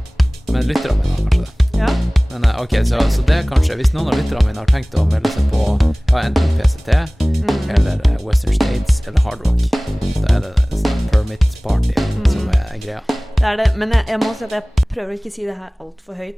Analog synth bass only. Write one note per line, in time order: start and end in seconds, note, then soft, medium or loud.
0.49 0.70 A#1 medium
0.91 1.01 G#1 medium
1.04 1.15 F#1 medium
1.18 1.29 G#1 medium
1.32 1.43 A#1 loud
1.74 1.90 G#1 medium
1.88 2.09 A#1 medium
2.72 2.93 A#1 loud
3.00 3.21 G#1 loud
3.28 3.50 C#2 medium
3.56 3.67 D#2 loud
3.99 4.09 C#2 medium
4.13 4.34 C#2 medium
4.96 5.18 D#2 medium
5.38 5.49 C#2 medium
5.53 5.63 C2 medium
5.67 5.77 C#2 medium
5.81 5.91 D#2 loud
6.23 6.33 C#2 medium
6.36 6.58 D#2 loud
7.20 7.42 D#2 medium
7.49 7.70 C#2 loud
7.77 7.98 G#1 loud
8.05 8.16 A#1 loud
8.47 8.58 G#1 medium
8.61 8.82 G#1 medium
9.45 9.67 A#1 medium
9.87 9.98 G#1 medium
10.01 10.12 F#1 loud
10.16 10.26 G#1 medium
10.29 10.40 A#1 loud
10.72 10.88 G#1 medium
10.86 11.07 A#1 loud
11.70 11.91 A#1 medium
11.97 12.19 G#1 loud
12.25 12.47 C#2 loud